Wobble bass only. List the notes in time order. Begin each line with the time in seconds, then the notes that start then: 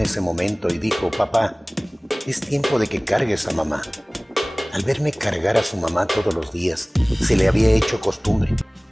0.05 A#1
1.34 F1
1.78 A#1
2.10 C2
3.50 A#1
4.80 F1
5.23 A#1
5.56 C2
6.42 D#2
6.96 A#1
8.25 F1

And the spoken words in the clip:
ese momento y dijo, papá, es tiempo de que cargues a mamá. Al verme cargar a su mamá todos los días, se le había hecho costumbre.